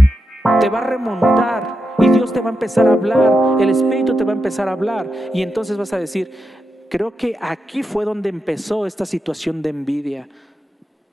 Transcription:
0.45 A3 C4 F4
1.22 A3 C4 F4
1.98 A3 C4 F4
2.77 A3 C4 F4
3.15 C4 D#4
3.20 G4

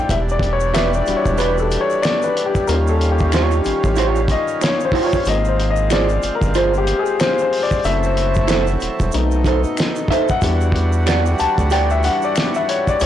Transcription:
Already playing: D#3 G3 A3 D4 A4 C5 D5 G5
0.09 E1 E3 G3 D4 E5, kick, closed hi-hat, shaker
0.29 D5, shaker
0.39 kick, closed hi-hat
0.53 C#5
0.60 shaker
0.74 G4 B4 D5 E5, finger snap, snare, closed hi-hat, shaker
0.93 D5, shaker
1.06 E1 G3 D4 F#4, closed hi-hat, shaker
1.17 C#5
1.26 E1, kick, shaker
1.38 G4 B4 D5, closed hi-hat, shaker
1.58 A4, shaker
1.71 closed hi-hat, shaker
1.81 C#5
1.90 shaker
2.02 D5, finger snap, snare, closed hi-hat, shaker
2.22 B4, shaker
2.37 closed hi-hat
2.46 G4
2.55 kick, shaker
2.67 D#2 D#3 G3 C#4 F4 A#4, closed hi-hat, shaker
2.87 A4, shaker
3.01 closed hi-hat
3.11 G4
3.18 kick, shaker
3.32 F4 G4 C#5, finger snap, snare, closed hi-hat, shaker
3.51 shaker
3.64 A1 G3 C#4 F4, closed hi-hat, shaker
3.84 A1, kick, shaker
3.96 F4 G4 C#5, closed hi-hat, shaker
4.16 shaker
4.28 D#5, kick, closed hi-hat, shaker
4.48 shaker
4.61 C#5, finger snap, muted clean electric guitar stroke, snare, closed hi-hat, shaker
4.80 shaker
4.85 C5
4.92 F4 G4 C#5, kick, open hi-hat
5.07 C#5
5.12 kick, shaker
5.25 G#1 G#3 A#3 C4 F4 D#5, closed hi-hat, shaker
5.45 C5, shaker
5.60 closed hi-hat
5.70 D#5
5.76 shaker
5.90 F4 G#4 C5 D5, finger snap, snare, closed hi-hat, shaker
6.09 shaker
6.22 G1, closed hi-hat, shaker
6.35 A#4
6.42 G1, kick, shaker
6.54 F4 G#4 C5, closed hi-hat, shaker
6.74 G4, shaker
6.87 closed hi-hat, shaker
6.99 G#4
7.06 shaker
7.20 C5, finger snap, snare, closed hi-hat, shaker
7.38 C5, shaker
7.53 open hi-hat
7.63 D5
7.71 kick, shaker
7.83 F#1 F#3 A3 C4 E4 A4 E5, closed hi-hat, shaker
8.03 C5, shaker
8.17 closed hi-hat
8.34 kick, shaker
8.48 E4 A4 C5, finger snap, snare, closed hi-hat, shaker
8.67 shaker
8.80 E1, closed hi-hat, shaker
9.00 E1, kick, shaker
9.12 B1 B2 A3 C4 D#4, closed hi-hat, shaker
9.31 shaker
9.44 D#4 A4 C5, kick, closed hi-hat, shaker
9.64 shaker
9.77 finger snap, muted clean electric guitar stroke, snare, closed hi-hat, shaker
9.96 shaker
10.08 D#4 A4 E5, kick, closed hi-hat
10.13 C5
10.28 F#5, kick, shaker
10.41 E2 E3 G3 D4 F#4, kick, closed hi-hat, shaker
10.61 shaker
10.72 kick, closed hi-hat
10.93 shaker
11.06 G4 D5 F#5, finger snap, snare, closed hi-hat, shaker
11.26 shaker
11.38 D2 A5, closed hi-hat, shaker
11.58 D2, kick, shaker
11.70 G4 D5 F#5 G5, closed hi-hat, shaker
11.90 E5, shaker
12.03 G3 D4 F#4 F#5, closed hi-hat, shaker
12.22 D5, shaker
12.36 finger snap, snare, closed hi-hat, shaker
12.54 E5, shaker
12.69 C#5, closed hi-hat
12.87 D5, kick, shaker
12.99 C#2 C#3 G3 B3 E4 C#5, closed hi-hat, shaker

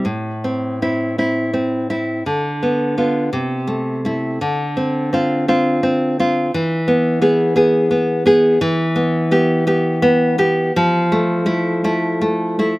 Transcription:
0.05 A2
0.44 C4
0.82 C4 E4
1.18 C4 E4
1.54 C4
1.90 C4 E4
2.26 D3
2.63 B3
2.98 B3 F4
3.33 C3
3.67 A3
4.05 A3 E4
4.41 D3
4.77 C4
5.13 C4 F4
5.48 C4 F4
5.83 C4
6.20 C4 F4
6.54 E3
6.88 B3
7.22 B3 G#4
7.56 B3 G#4
7.91 B3
8.26 B3 G#4
8.61 E3
8.96 B3
9.31 B3 G4
9.67 B3 G4
10.02 B3
10.38 B3 G4
10.76 F3
11.12 A3
11.46 A3 E4
11.84 A3 E4
12.21 A3
12.59 A3 E4

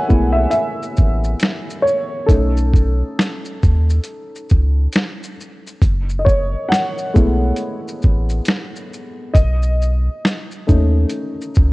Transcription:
Already playing: G#3 A3 B3 E4 C#5 E5 F#5 G#5
0.08 B1 G#3 A3 B3 E4, kick, shaker
0.32 E5
0.51 E5, closed hi-hat, shaker
0.83 shaker
0.97 A1, kick, shaker
1.24 shaker
1.40 finger snap, snare, closed hi-hat, shaker
1.70 shaker
1.82 C#5
1.87 shaker
2.26 B1 A3 C#4 D#4 A4, kick, closed hi-hat, shaker
2.57 shaker
2.73 kick, shaker
3.19 finger snap, snare, closed hi-hat, shaker
3.45 shaker
3.63 D#2, kick, shaker
3.90 shaker
4.04 closed hi-hat, shaker
4.35 shaker
4.49 C#2, kick, shaker
4.93 finger snap, snare, closed hi-hat, shaker
5.23 shaker
5.40 shaker
5.67 shaker
5.82 F#1, kick, closed hi-hat, shaker
6.09 shaker
6.19 D#5
6.25 C#5, kick, shaker
6.69 F#5, finger snap, snare
6.74 closed hi-hat, shaker
6.98 shaker
7.14 B1 G#3 A3 B3 E4, kick, shaker
7.56 closed hi-hat, shaker
7.88 shaker
8.02 A1, kick, shaker
8.29 shaker
8.45 finger snap, snare, closed hi-hat, shaker
8.76 shaker
8.93 shaker
9.33 B1 D#5, kick, closed hi-hat, shaker
9.62 shaker
9.82 shaker
10.25 finger snap, snare, closed hi-hat, shaker
10.51 shaker
10.67 D#2 A3 C#4 D#4, kick, shaker
11.10 closed hi-hat, shaker
11.41 shaker
11.55 C#2, kick, shaker

